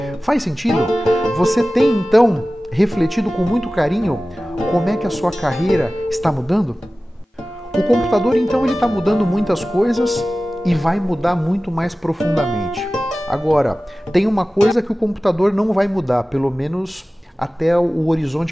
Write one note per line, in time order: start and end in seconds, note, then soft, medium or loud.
0.00 0.13 C#3 medium
0.00 0.11 G4 soft
0.00 0.14 A4 medium
0.14 0.65 D2 medium
0.68 1.20 D3 medium
0.68 0.87 F4 medium
0.68 0.87 A4 medium
0.88 1.05 F4 medium
0.88 1.05 A4 medium
1.05 2.34 C4 soft
1.05 1.25 F4 medium
1.05 1.22 A4 medium
1.24 1.76 A2 medium
1.24 1.30 A4 medium
1.24 1.42 C5 medium
1.43 1.54 A4 medium
1.43 1.59 C5 medium
1.60 1.69 A4 medium
1.60 1.79 C5 medium
1.80 2.33 D3 medium
1.80 3.47 A4 medium
2.36 2.88 G2 medium
2.92 3.43 D3 medium
2.92 3.28 F4 soft
3.28 3.47 F4 soft
3.47 3.99 D3 medium
3.47 4.60 F4 soft
4.02 4.37 F2 medium
4.37 4.57 E2 medium
4.58 5.10 D2 medium
4.58 5.14 D3 soft
4.58 5.51 C4 medium
4.58 5.14 F4 medium
4.58 5.52 A4 medium
5.14 5.66 D3 medium
5.14 5.32 D4 medium
5.32 5.51 F4 medium
5.51 6.79 C4 soft
5.51 5.69 G4 medium
5.69 6.22 A2 medium
5.69 6.05 A4 loud
6.26 6.78 D3 medium
6.82 7.34 D2 medium
7.38 7.89 D3 medium
7.38 7.93 F4 soft
7.74 7.93 D4 medium
7.93 8.45 A2 medium
7.93 8.30 F4 medium
8.32 8.49 A4 medium
8.48 8.83 E2 medium
8.48 8.68 C5 medium
8.68 9.79 D5 medium
8.83 9.04 F2 medium
9.05 9.56 G2 medium
9.05 9.59 D3 soft
9.05 12.20 G3 soft
9.05 9.61 F4 medium
9.61 10.12 D3 medium
9.61 10.16 F4 soft
9.97 12.93 A#4 soft
10.16 10.68 D3 medium
10.16 12.37 F4 soft
10.71 11.23 D3 medium
11.27 11.79 D2 medium
11.83 12.35 D3 medium
12.20 12.39 D4 loud
12.37 12.90 D2 medium
12.37 12.75 F4 medium
12.77 12.95 G4 medium
12.94 13.46 D3 medium
12.94 13.11 C5 loud
13.11 14.23 D5 loud
13.50 14.02 G2 medium
14.07 14.61 D3 medium
14.61 14.72 D3 medium
14.61 14.72 A#3 medium
14.61 14.72 G4 loud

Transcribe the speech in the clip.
Faz sentido? Você tem então refletido com muito carinho como é que a sua carreira está mudando? O computador então ele está mudando muitas coisas e vai mudar muito mais profundamente. Agora, tem uma coisa que o computador não vai mudar, pelo menos até o horizonte